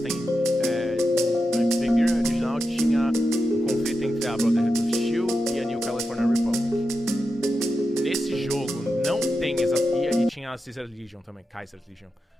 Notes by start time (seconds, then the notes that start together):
Already playing: G#4
0.10 F3, maracas
0.28 C5
0.46 maracas
0.63 C4 F4, maracas
0.98 F4 C5, maracas
1.17 C#5, maracas
1.35 F5
1.52 A#3 F5, maracas
1.71 maracas
1.88 A#3 F5
2.07 maracas
2.24 D#3, maracas
2.42 A#4
2.61 maracas
2.78 A#3 D#4, maracas
3.14 D#4 A#4, maracas
3.32 F4, maracas
3.51 G#4
3.68 C#3 G#4, maracas
3.86 maracas
4.03 C#3 G#4
4.21 maracas
4.39 A#3, maracas
4.57 F5
4.75 maracas
4.93 F4 A#4, maracas
5.28 A#4 F5, maracas
5.46 C#5, maracas
5.65 F5
5.82 A#4 F5, maracas
6.00 maracas
6.18 A#3 F5
6.35 maracas
6.54 C#3, maracas
6.72 G#4
6.90 maracas
7.07 G#3 C#4, maracas
7.43 C#4 G#4, maracas
7.60 F4, maracas
7.79 G#4
7.96 C#4 G#4, maracas
8.14 maracas
8.32 C#3 G#4
8.50 maracas
8.68 F3, maracas
8.86 C5
9.04 maracas
9.22 C4 F4, maracas
9.57 F4 C5, maracas
9.75 C#5, maracas
9.93 F5
10.11 A#3 F5, maracas